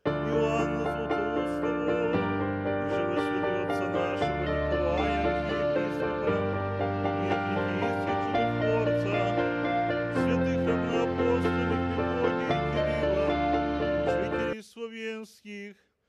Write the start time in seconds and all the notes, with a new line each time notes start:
0.06 D2 D3 D4 F4 A4 D5
0.32 D4 F4 A4 D5
0.58 D4 F4 A4 F5
0.84 D4 F4 A4 F5
1.10 D4 F4 A4 F5
1.36 D4 F4 A4 C5
1.62 D4 F4 A4 D5
1.87 D4 F4 A4 D5
2.13 G1 G2 D4 G4 A#4 D5
2.39 D4 G4 A#4 C5
2.65 D4 G4 A#4 D5
2.90 D4 G4 A#4 D5
3.17 D4 G4 A#4 D5
3.43 D4 G4 A#4 D5
3.68 D4 G4 A#4 F5
3.94 D4 G4 A#4 C5
4.20 D2 D3 D4 F4 A4 D5 F5
4.47 D4 F4 A4 D5 D#5
4.72 D4 F4 A4 D5
4.98 D4 F4 A4 F5
5.24 D4 F4 A4 D5
5.49 D4 F4 A4 D5
5.75 D4 F4 A4 C5
6.00 D4 F4 A4 C5 D5
6.27 G1 G2 G3 D4 G4 A#4 D5
6.53 D4 G4 A#4 D5
6.79 D4 G4 A#4 F5
7.04 D4 G4 A#4 F5
7.30 D4 G4 A#4 F5 G5
7.56 D4 G4 A#4 C5 A5
7.81 D4 G4 A#4 F5 A#5
8.07 D4 G4 A#4 D5 G5
8.34 A#1 A#2 F3 D4 F4 A#4 D5 F5
8.59 D4 F4 A#4 D5 D#5
8.85 D4 F4 A#4 D5
9.12 D4 F4 A#4 D5 F5
9.37 D4 F4 A#4 C5
9.63 D4 F4 A#4 C5 F5
9.88 D4 F4 A#4 D5
10.15 F1 F2 C4 F4 A4 C5
10.41 C5
10.66 C4 F4 A4 D#5
10.92 C4 F4 A4 C5
11.18 C4 F4 A4 C5
11.44 C4 F4 A4 C5
11.69 C4 F4 A4 C5
11.97 C4 F4 A4 D5
12.23 C4 F4 A4 C5
12.48 D2 D3 D4 F4 A4 D5 F5
12.74 D4 F4 A4 C5 D#5
13.02 D4 F4 A4 D5
13.27 D4 F4 A4 D5 F5
13.53 D4 F4 A4 F5
13.79 D4 F4 A4 D5
14.06 D4 F4 A4 C5 F5
14.31 D4 F4 A4 C5 D5